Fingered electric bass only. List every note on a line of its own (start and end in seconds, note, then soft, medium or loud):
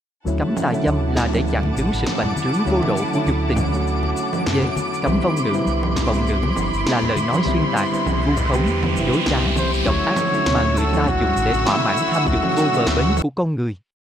0.26 0.38 D2 medium
0.86 1.70 D2 medium
1.76 1.88 A1 medium
1.93 2.03 A1 medium
2.66 2.78 D2 medium
3.26 4.10 D2 medium
4.47 4.58 F#2 medium
5.06 5.18 C2 medium
5.66 6.50 C2 medium
6.56 6.68 G1 medium
6.73 6.83 G1 medium
7.46 7.58 C2 medium
8.06 8.66 C2 medium
8.66 8.98 E2 medium
8.96 9.08 G1 medium
9.26 9.80 C2 medium
9.86 9.98 D2 medium
10.46 11.30 D2 medium
11.36 11.48 A1 medium
11.53 11.62 A1 medium
12.26 12.38 D2 loud
12.86 13.22 D2 medium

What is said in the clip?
Cấm tà dâm là để chặn đứng sự bành trướng vô độ của dục tình. D. Cấm vong ngữ, vọng ngữ, là lời nói xuyên tạc, vu khống, dối trá, độc ác, mà người ta dùng để thỏa mãn tham dục vô bờ bến của con người.